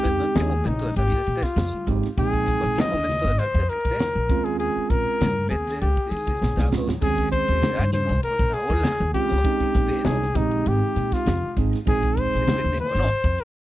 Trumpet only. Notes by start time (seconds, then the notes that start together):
Already playing: G4
0.36 G#4
0.67 D#4
0.97 G4
1.43 F4
2.18 G#4
2.80 D#5
3.39 C5
3.69 A#4
4.44 G#4
4.59 G#4
4.90 A#4
5.50 G#4
5.81 G4
6.10 G#4
7.02 G#4
7.32 C5
7.93 C5
8.24 A#4
8.54 G#4
9.14 G4
10.05 G#4
10.36 D#4
10.68 G4
11.13 F4
11.88 G#4
12.19 C5
12.80 C5
13.41 A#4